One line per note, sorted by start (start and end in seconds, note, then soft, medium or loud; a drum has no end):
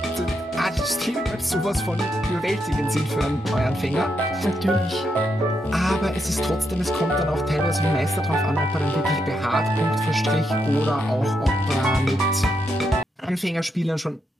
0.02 0.11 B3 medium
0.02 0.12 E4 medium
0.02 0.12 G#4 medium
0.02 0.08 E5 soft
0.02 cross-stick medium
0.02 closed hi-hat medium
0.10 0.17 E5 medium
0.16 0.36 E2 medium
0.16 0.38 B3 medium
0.16 0.39 E4 medium
0.16 0.39 G#4 medium
0.16 0.23 E5 soft
0.16 closed hi-hat medium
0.24 0.31 E5 soft
0.24 kick medium
0.24 cross-stick medium
0.24 closed hi-hat soft
0.24 short guiro medium
0.33 0.39 E5 soft
0.40 0.47 E5 soft
0.48 0.75 B3 medium
0.48 0.54 E5 medium
0.52 0.72 E3 medium
0.52 0.75 E4 medium
0.52 0.75 G#4 medium
0.52 0.63 E5 medium
0.52 closed hi-hat medium
0.52 short guiro medium
0.64 0.71 E5 medium
0.64 closed hi-hat medium
0.77 1.16 D5 medium
0.77 kick medium
0.77 closed hi-hat medium
0.77 long guiro medium
0.89 1.04 B3 medium
0.89 1.04 E4 medium
0.89 1.05 G#4 medium
1.01 cross-stick medium
1.01 closed hi-hat medium
1.01 short guiro medium
1.14 1.36 B3 medium
1.14 1.36 E4 medium
1.14 1.37 G#4 medium
1.14 1.52 E5 medium
1.14 closed hi-hat soft
1.25 1.36 B2 medium
1.25 kick medium
1.25 cross-stick medium
1.25 closed hi-hat soft
1.25 short guiro medium
1.39 1.48 E2 medium
1.50 1.69 E3 medium
1.50 1.75 B3 medium
1.50 1.75 E4 medium
1.50 1.75 G#4 medium
1.50 1.76 F#5 medium
1.50 closed hi-hat medium
1.63 closed hi-hat soft
1.75 2.03 A2 medium
1.75 1.99 G5 medium
1.75 kick medium
1.75 closed hi-hat soft
1.75 long guiro medium
1.99 2.07 D4 medium
1.99 2.07 E4 medium
1.99 2.07 A4 medium
1.99 2.07 A5 medium
1.99 cross-stick medium
1.99 closed hi-hat medium
2.08 2.31 A2 medium
2.08 2.34 D4 medium
2.08 2.34 E4 medium
2.08 2.15 A5 medium
2.08 closed hi-hat medium
2.13 2.35 A4 medium
2.13 2.22 A5 medium
2.23 2.30 A5 medium
2.23 kick medium
2.23 cross-stick medium
2.23 closed hi-hat soft
2.23 short guiro medium
2.31 2.37 A5 medium
2.39 2.44 A5 medium
2.45 2.58 A2 medium
2.45 2.70 D4 medium
2.45 2.70 E4 medium
2.45 2.52 A5 medium
2.45 closed hi-hat medium
2.45 short guiro medium
2.50 2.71 A4 medium
2.50 2.59 A5 soft
2.60 2.66 A5 medium
2.60 closed hi-hat medium
2.67 2.74 A5 medium
2.72 3.10 A2 medium
2.72 2.82 A5 medium
2.72 kick medium
2.72 closed hi-hat medium
2.72 long guiro medium
2.83 2.99 C#4 medium
2.83 3.00 E4 soft
2.83 3.00 A4 medium
2.83 2.89 A5 medium
2.96 cross-stick medium
2.96 closed hi-hat medium
2.96 short guiro medium
3.09 3.31 C#4 medium
3.09 3.32 E4 medium
3.09 3.32 A4 medium
3.09 closed hi-hat medium
3.20 3.31 E2 medium
3.20 kick medium
3.20 cross-stick medium
3.20 closed hi-hat medium
3.20 short guiro medium
3.34 3.43 A2 medium
3.45 3.64 A2 medium
3.45 3.70 C#4 medium
3.45 3.70 E4 medium
3.45 3.71 A4 medium
3.45 snare soft
3.57 floor tom medium
3.69 3.98 F#2 loud
3.69 long guiro medium
3.94 4.23 C#4 medium
3.94 4.24 F#4 medium
3.94 4.24 A4 loud
3.94 short guiro medium
4.06 4.25 F#2 medium
4.18 4.64 E5 medium
4.18 4.69 G5 loud
4.18 short guiro medium
4.31 4.96 F#2 medium
4.42 4.72 C#4 medium
4.42 4.72 F#4 medium
4.42 4.73 A4 medium
4.42 short guiro medium
4.67 5.13 C#5 medium
4.67 5.18 F#5 loud
4.67 long guiro medium
4.91 4.99 C#4 medium
4.91 4.99 F#4 medium
4.91 5.00 A4 medium
5.03 5.25 C#4 medium
5.03 5.26 F#4 medium
5.03 5.26 A4 medium
5.15 5.53 A2 medium
5.15 5.38 C#5 medium
5.15 5.40 E5 medium
5.15 short guiro medium
5.39 5.64 C#4 medium
5.39 5.64 F#4 medium
5.39 5.65 A4 medium
5.39 5.86 A4 medium
5.39 5.86 D5 medium
5.64 5.92 D2 loud
5.64 long guiro medium
5.88 6.18 D4 medium
5.88 6.18 F#4 medium
5.88 6.18 A4 medium
5.88 short guiro medium
6.01 6.20 D2 medium
6.13 short guiro medium
6.25 6.90 D2 medium
6.36 6.66 D4 medium
6.36 6.66 F#4 medium
6.36 6.67 A4 medium
6.36 short guiro medium
6.62 long guiro medium
6.85 6.93 D4 medium
6.85 6.93 F#4 medium
6.85 6.94 A4 loud
6.98 7.20 D4 medium
6.98 7.20 F#4 medium
6.98 7.20 A4 medium
7.10 7.48 C#2 loud
7.10 7.55 D5 medium
7.10 7.60 F#5 medium
7.10 short guiro medium
7.34 7.58 D4 medium
7.34 7.59 F#4 medium
7.34 7.59 A4 medium
7.58 7.87 G2 loud
7.58 7.66 D5 medium
7.58 7.65 G5 medium
7.58 long guiro medium
7.66 7.74 G5 medium
7.75 7.81 G5 medium
7.82 8.12 D4 medium
7.82 8.12 G4 medium
7.82 8.13 B4 medium
7.82 7.89 G5 medium
7.82 short guiro medium
7.90 7.96 G5 medium
7.95 8.14 G2 medium
7.95 8.04 G5 medium
8.05 8.11 G5 medium
8.05 short guiro medium
8.12 8.19 G5 medium
8.19 8.84 G2 medium
8.19 8.27 G5 medium
8.31 8.60 D4 medium
8.31 8.61 G4 medium
8.31 8.61 A4 medium
8.31 8.55 F#5 medium
8.31 8.57 A5 medium
8.31 short guiro medium
8.56 9.02 G5 medium
8.56 9.04 B5 loud
8.56 long guiro medium
8.79 8.87 D4 medium
8.79 8.87 G4 medium
8.79 8.88 A4 medium
8.93 9.14 D4 medium
8.93 9.14 G4 medium
8.93 9.15 B4 medium
9.04 9.41 F#2 loud
9.04 9.50 G5 medium
9.04 9.54 B5 loud
9.04 short guiro medium
9.28 9.52 D4 medium
9.28 9.53 G4 medium
9.28 9.53 B4 medium
9.52 9.81 A2 loud
9.52 9.60 E5 medium
9.52 9.59 A5 loud
9.52 long guiro medium
9.61 9.67 A5 medium
9.68 9.74 A5 medium
9.75 10.06 D4 medium
9.75 10.06 E4 medium
9.75 10.06 A4 medium
9.75 9.83 A5 medium
9.75 short guiro medium
9.84 9.89 A5 medium
9.89 10.08 A2 medium
9.89 9.97 A5 medium
9.98 10.05 A5 medium
9.98 short guiro medium
10.07 10.13 A5 medium
10.14 10.41 A2 medium
10.14 10.21 A5 medium
10.24 10.49 D4 medium
10.24 10.50 E4 medium
10.24 10.50 A4 medium
10.24 10.49 D5 medium
10.24 10.51 F#5 medium
10.24 short guiro medium
10.50 10.87 A2 loud
10.50 10.95 E5 medium
10.50 10.95 G5 medium
10.50 long guiro medium
10.73 10.81 C#4 medium
10.73 10.81 E4 medium
10.73 10.82 A4 medium
10.86 11.08 C#4 medium
10.86 11.08 E4 medium
10.86 11.09 B4 medium
10.99 11.36 A2 medium
10.99 short guiro medium
11.22 11.46 C#4 medium
11.22 11.47 E4 medium
11.22 11.47 A4 medium
11.46 11.75 G2 loud
11.46 11.81 G5 medium
11.46 11.85 B5 loud
11.46 kick loud
11.46 closed hi-hat medium
11.46 long guiro medium
11.70 12.00 B3 medium
11.70 12.00 D4 medium
11.70 12.00 G4 medium
11.70 cross-stick medium
11.70 closed hi-hat medium
11.70 short guiro medium
11.83 12.02 G2 medium
11.83 12.17 A5 medium
11.83 12.21 C#6 loud
11.83 closed hi-hat medium
11.95 kick medium
11.95 closed hi-hat medium
11.95 short guiro medium
12.07 12.73 G2 medium
12.07 cross-stick medium
12.19 12.48 B3 medium
12.19 12.49 D4 medium
12.19 12.49 G4 medium
12.19 12.42 B5 medium
12.19 12.45 D6 loud
12.19 closed hi-hat medium
12.19 short guiro medium
12.32 closed hi-hat medium
12.43 12.89 G5 medium
12.43 12.94 B5 loud
12.43 kick loud
12.43 cross-stick medium
12.43 closed hi-hat medium
12.43 long guiro medium
12.68 12.75 B3 medium
12.68 12.76 D4 medium
12.68 12.76 G4 medium
12.68 closed hi-hat loud
12.80 13.02 B3 medium
12.80 13.02 D4 medium
12.80 13.03 G4 medium
12.80 cross-stick medium
12.80 closed hi-hat medium
12.92 13.03 B2 loud
12.92 13.03 E5 medium
12.92 13.03 A5 medium
12.92 kick loud
12.92 closed hi-hat medium
12.92 short guiro medium